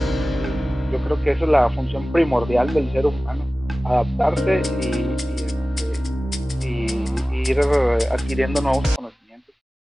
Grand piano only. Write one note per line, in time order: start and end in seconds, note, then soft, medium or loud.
0.00 4.34 C4 medium
0.00 4.34 D4 medium
0.00 4.34 D#4 medium
0.00 4.34 A#4 medium
4.36 8.82 C4 medium
4.36 8.82 D4 medium
4.36 8.82 D#4 medium
4.36 8.82 A#4 medium
8.84 8.96 C4 medium
8.84 8.96 D4 medium
8.84 8.96 D#4 medium
8.84 8.96 A#4 loud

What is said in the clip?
eh, yo creo que esa es la función primordial del ser humano adaptarse y, y, este, y, ir adquiriendo nuevos conocimientos